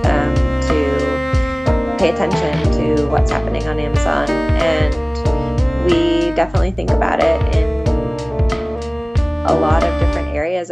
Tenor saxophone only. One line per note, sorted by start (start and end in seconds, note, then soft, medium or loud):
0.06 2.00 C4 loud
2.01 2.30 A#3 medium
2.34 2.68 A3 medium
2.67 3.09 A#3 medium
3.09 3.53 A3 medium
3.52 3.95 A#3 medium
3.96 4.26 D4 loud
4.28 4.58 D#4 loud
4.61 4.96 C4 loud
4.94 5.61 A#3 medium
5.59 5.94 C4 medium
5.93 6.57 D#4 medium
7.23 7.52 A#3 medium
7.55 7.89 A3 medium
7.88 8.33 A#3 medium
8.32 8.78 A3 medium
8.76 9.17 A#3 medium
9.18 10.43 D4 loud